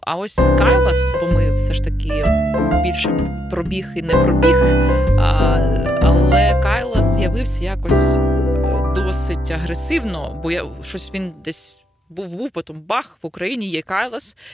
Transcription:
0.38 upright bass C2, grand piano C3 E3 B3 D4 C5
0.67 grand piano B4
1.14 grand piano C5, muted upright bass stroke
1.31 upright bass G1
2.10 grand piano D5
2.23 upright bass D2, grand piano E5
2.54 grand piano D3 F3 C4 C5
2.58 grand piano E4
2.71 upright bass D2, grand piano F5
3.04 grand piano C#3 F3 B3 D#4
3.18 upright bass C#2
3.65 upright bass C#2
4.09 upright bass C2, grand piano B4
4.13 grand piano C3 E3 B3 D4 C5
4.43 grand piano B4
4.61 grand piano C3 E3 B3 D4
4.89 grand piano C5
5.07 upright bass G1
5.39 grand piano C3 E3 B3 E4
5.85 grand piano D5, muted upright bass stroke
6.01 upright bass C2, grand piano C3 E3 B3 D4
6.32 grand piano F5
6.49 grand piano C5
6.79 muted upright bass stroke
6.95 upright bass G1, grand piano C3 E3 B3 E4
7.89 upright bass C2, grand piano C3 B3 D4 E4 G4
8.39 grand piano G4
8.46 grand piano B4
8.54 grand piano D5
8.63 grand piano G5
8.73 grand piano B5
8.84 grand piano D6
8.96 grand piano G6

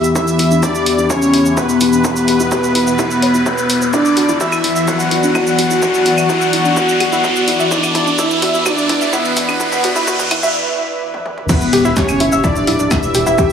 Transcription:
Already playing: analog synth pad E3 E4 B4 G5, ambient pad B3 G4 E5 B5, riser
0.04 synth arpeggio sound E5, shaker
0.15 synth arpeggio sound E4, analog synth lead E4, analog polysynth E5, kick, shaker
0.28 shaker
0.39 synth arpeggio sound E4, open hi-hat, shaker
0.51 synth arpeggio sound D4, shaker
0.63 analog synth lead D4, synth arpeggio sound E4, analog polysynth D5, kick, shaker
0.75 shaker
0.86 synth arpeggio sound G4, open hi-hat
0.98 synth arpeggio sound E4, shaker
1.10 analog synth lead C#4, synth arpeggio sound G4, analog polysynth C#5, kick, shaker
1.22 shaker
1.34 synth arpeggio sound E4, open hi-hat
1.46 synth arpeggio sound E5, shaker
1.57 analog synth lead B3, synth arpeggio sound E4, analog polysynth B4, kick, shaker
1.69 shaker
1.81 synth arpeggio sound E4, open hi-hat, shaker
1.93 synth arpeggio sound D4, shaker
2.04 synth arpeggio sound E4, kick, shaker
2.16 shaker
2.28 synth arpeggio sound G4, open hi-hat, shaker
2.40 synth arpeggio sound E4, shaker
2.52 synth arpeggio sound G4, kick, shaker
2.64 shaker
2.75 synth arpeggio sound E4, open hi-hat
2.87 synth arpeggio sound E5, shaker
2.99 synth arpeggio sound E4, kick, shaker
3.11 shaker
3.22 synth arpeggio sound C#5, open hi-hat
3.34 synth arpeggio sound E4, shaker
3.46 synth arpeggio sound C#5, kick, shaker
3.58 shaker
3.70 synth arpeggio sound B4, open hi-hat, shaker
3.82 synth arpeggio sound B4, shaker
3.93 analog synth pad E3 E4 B4 D5, ambient pad E3, analog synth lead D4, synth arpeggio sound E4, analog polysynth D5, kick, shaker
4.05 shaker
4.17 ambient pad B3 D5, synth arpeggio sound F#4, open hi-hat, shaker
4.23 ambient pad F#4
4.29 synth arpeggio sound E4, shaker
4.40 analog synth lead E4, analog polysynth E5, kick, shaker
4.52 claves, shaker
4.64 synth arpeggio sound E4, open hi-hat
4.76 synth arpeggio sound E5, shaker
4.88 synth arpeggio sound E4, analog synth lead F#4, analog polysynth F#5, kick, shaker
5.00 shaker
5.11 synth arpeggio sound E4, open hi-hat
5.23 synth arpeggio sound D4, shaker
5.35 synth arpeggio sound E4, analog synth lead F#4, analog polysynth F#5, kick, claves, shaker
5.47 shaker
5.59 synth arpeggio sound F#4, open hi-hat, shaker
5.71 synth arpeggio sound E4, shaker
5.82 synth arpeggio sound F#4, kick, shaker
5.94 shaker
6.06 synth arpeggio sound E4, open hi-hat, shaker
6.18 synth arpeggio sound E5, claves, shaker
6.29 synth arpeggio sound E4, kick, shaker
6.41 shaker
6.53 synth arpeggio sound E4, open hi-hat
6.65 synth arpeggio sound D4, shaker
6.77 synth arpeggio sound E4, kick, shaker
6.89 shaker
7.00 synth arpeggio sound F#4, open hi-hat, claves
7.12 synth arpeggio sound E4, shaker
7.24 synth arpeggio sound F#4, kick, shaker
7.36 shaker
7.48 synth arpeggio sound E4, open hi-hat, shaker
7.60 synth arpeggio sound E5, shaker
7.71 analog synth lead D4, synth arpeggio sound E4, analog polysynth D5, kick, shaker
7.83 claves, shaker
7.95 synth arpeggio sound E4, kick, open hi-hat, shaker
8.07 synth arpeggio sound D4, shaker
8.18 analog synth lead E4, synth arpeggio sound E4, analog polysynth E5, kick, shaker
8.31 shaker
8.42 synth arpeggio sound F#4, kick, open hi-hat
8.54 synth arpeggio sound E4, shaker
8.66 analog synth lead D4, synth arpeggio sound F#4, analog polysynth D5, kick, claves, shaker
8.78 shaker
8.89 synth arpeggio sound E4, kick, open hi-hat
9.01 synth arpeggio sound E5, shaker
9.13 analog synth lead B3, synth arpeggio sound E4, analog polysynth B4, kick, shaker
9.25 shaker
9.37 synth arpeggio sound E4, kick, open hi-hat, shaker
9.49 synth arpeggio sound D4, claves, shaker
9.60 synth arpeggio sound E4, kick, shaker
9.72 kick, shaker
9.84 synth arpeggio sound F#4, kick, open hi-hat, shaker
9.96 synth arpeggio sound E4, kick, shaker
10.07 synth arpeggio sound F#4, kick, shaker
10.19 kick, shaker
10.31 synth arpeggio sound E4, kick, open hi-hat, claves, shaker
10.43 synth arpeggio sound E5, kick, shaker
11.14 high tom
11.26 mid tom
11.38 mid tom
11.49 analog synth lead B3, synth arpeggio sound E4 E5, analog synth pad E4 G4 B4, analog polysynth B4, kick, crash, impact, shaker
11.60 analog synth bass E1, ambient pad G4, shaker
11.73 analog synth bass E1, synth arpeggio sound G4 G5, open hi-hat, shaker
11.85 analog synth bass E1, synth arpeggio sound E4 E5, shaker
11.97 analog synth lead C#4, synth arpeggio sound G4 G5, analog polysynth C#5, kick, snare, shaker
12.09 analog synth bass F#1, claves, shaker
12.19 analog synth bass F#1, synth arpeggio sound E4 E5, ambient pad E5, open hi-hat
12.32 analog synth bass F#1, synth arpeggio sound E5 E6, shaker
12.44 analog synth lead D4, synth arpeggio sound E4 E5, analog polysynth D5, kick, shaker
12.56 analog synth bass D1, shaker
12.67 analog synth bass D1, synth arpeggio sound E4 E5, open hi-hat
12.79 analog synth bass D1, synth arpeggio sound D4 D5, shaker
12.91 analog synth lead E4, synth arpeggio sound E4 E5, analog polysynth E5, kick, snare, claves, shaker
13.03 analog synth bass E1, shaker
13.15 analog synth bass E1, synth arpeggio sound G4 G5, open hi-hat, shaker
13.27 analog synth bass E1, synth arpeggio sound E4 E5, shaker
13.38 synth arpeggio sound G4 G5, kick, shaker

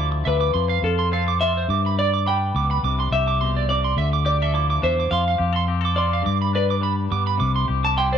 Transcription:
Already playing: fingered electric bass D2, clean electric guitar D3 F3 E4 A4 D5
0.12 muted clean electric guitar stroke
0.25 fingered electric bass D2, clean electric guitar D4 B4 E5
0.41 clean electric guitar D6
0.54 fingered electric bass F2, clean electric guitar F3 C6
0.69 clean electric guitar F5
0.82 fingered electric bass F2, clean electric guitar F4 A4
0.99 clean electric guitar C6
1.12 clean electric guitar C4 A4 F5
1.28 clean electric guitar D6
1.41 clean electric guitar F4 E5 C6
1.57 clean electric guitar C5
1.69 fingered electric bass G2, clean electric guitar G2 D6
1.86 clean electric guitar B5
1.99 clean electric guitar D5
2.14 clean electric guitar D6
2.27 clean electric guitar G3 D4 G5 B5
2.55 fingered electric bass C#2, clean electric guitar B3 D6
2.71 clean electric guitar B5
2.83 fingered electric bass C2, clean electric guitar C3 D6
3.00 clean electric guitar C6
3.11 fingered electric bass C2, clean electric guitar G4 E5
3.28 clean electric guitar D6
3.41 clean electric guitar B2 C6
3.57 clean electric guitar D5
3.69 clean electric guitar C3 D5 D6
3.84 clean electric guitar C6
3.97 fingered electric bass D2, clean electric guitar D3 E5
4.13 clean electric guitar D6
4.25 clean electric guitar G4 D5 D6
4.42 clean electric guitar A4 E5
4.54 clean electric guitar F3 E4 D6
4.70 clean electric guitar D6
4.82 fingered electric bass E2, clean electric guitar D4 C5 E5
5.00 clean electric guitar D6
5.10 fingered electric bass F2, clean electric guitar F3 F5 C6
5.28 clean electric guitar F5
5.38 fingered electric bass F2, clean electric guitar G4
5.53 clean electric guitar A4 C6
5.68 clean electric guitar C4 G4
5.81 clean electric guitar A4
5.85 clean electric guitar D6
5.95 clean electric guitar F4 D5 C6
6.13 clean electric guitar F5
6.22 clean electric guitar G2 D6, fingered electric bass G2
6.42 clean electric guitar B5
6.53 clean electric guitar D4 B4 D5
6.71 clean electric guitar D6
6.81 clean electric guitar G3 D4 B5
7.11 fingered electric bass G2, clean electric guitar B3 D6
7.27 clean electric guitar B5
7.38 fingered electric bass C2, clean electric guitar C3 D6
7.56 clean electric guitar C6
7.68 fingered electric bass C2, clean electric guitar G4
7.84 clean electric guitar A5 D6
7.96 clean electric guitar G3 E4 G5 C6
8.12 clean electric guitar C5 D5

